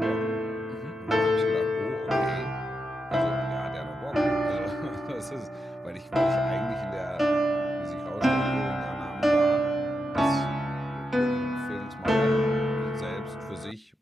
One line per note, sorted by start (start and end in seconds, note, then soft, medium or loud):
0.00 1.06 A2 medium
0.00 1.13 A3 medium
0.00 2.18 B3 medium
0.00 1.08 E4 soft
0.00 1.09 C5 soft
0.00 1.10 E5 soft
1.08 2.09 A2 medium
1.08 2.08 E4 soft
1.08 2.14 A4 loud
1.08 2.09 C5 soft
1.08 2.10 E5 soft
2.08 3.10 C2 medium
2.08 3.12 E4 soft
2.08 3.16 G4 medium
2.08 3.12 C5 soft
2.08 3.13 E5 soft
3.11 4.14 C2 medium
3.11 4.18 E4 medium
3.11 4.15 C5 soft
3.11 4.16 E5 soft
4.13 6.12 B1 medium
4.13 6.17 D4 medium
4.13 6.12 F4 soft
4.13 6.13 D5 soft
4.17 6.14 G5 soft
6.13 8.19 C2 medium
6.13 7.21 E4 loud
6.13 8.20 C5 soft
6.13 8.21 G5 soft
7.19 8.24 D4 loud
8.21 10.15 C2 medium
8.21 9.24 C4 medium
8.21 10.15 E4 medium
8.21 10.16 C5 soft
8.21 10.17 G5 soft
9.23 10.21 D4 loud
10.15 12.03 C#2 medium
10.15 11.15 C#4 loud
10.15 12.04 E4 medium
10.15 12.04 E5 medium
10.15 12.05 A5 medium
11.13 12.08 B3 loud
12.05 13.71 C#2 medium
12.05 13.71 A3 loud
12.05 13.71 E4 medium
12.05 13.71 E5 medium
12.05 13.71 A5 medium